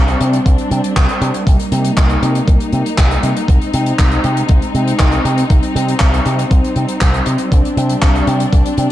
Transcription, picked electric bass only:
Already playing: C2
0.21 C3
0.46 C2
0.71 C3
0.96 C2
1.21 C3
1.47 C2
1.72 C3
1.97 C2
2.22 C3
2.48 C2
2.73 C3
2.98 C2
3.23 C3
3.48 C2
3.74 C3
3.99 C2
4.24 C3
4.49 C2
4.74 C3
5.00 C2
5.25 C3
5.50 C2
5.75 C3
6.00 C2
6.26 C3
6.51 C2
6.76 C3
7.01 C2
7.26 C3
7.52 C2
7.77 C3
8.02 C2
8.27 C3
8.53 C2
8.78 C3

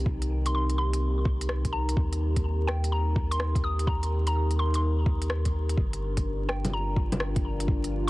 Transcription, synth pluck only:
0.46 C6
0.55 C6
0.78 C6
1.73 A#5
2.67 G5
2.92 A#5
3.31 C6
3.64 D#6
3.87 A#5
4.27 A#5
4.59 C6
4.75 C6
6.49 G5
6.73 A#5

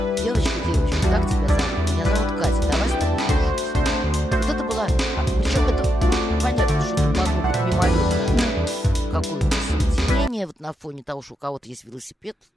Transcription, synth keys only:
Already playing: G3 D4 E4 B4
1.03 G3 D4 E4 F#4
1.49 G3 D4 E4 D5
2.05 G3 D4 E4 B4
2.73 B4 E5
2.91 D5 G5
3.01 E5 A5
3.19 F#5 B5
3.29 A3 D4 F#4 C5
3.74 A3 D4 F#4 C5
4.31 A3 D4 F#4 C5
5.56 A3 D4 F#4 D5
6.01 A3 D4 F4 D5
6.09 F#4
6.58 A3 D4 F#4 D5
7.26 E5 A5
7.44 C5 F#5
7.55 B4 E5
7.72 A4 D5
7.82 G3 D4 E4 B4
8.11 G3 D4 E4 B4
10.09 G3 D4 E4 B4

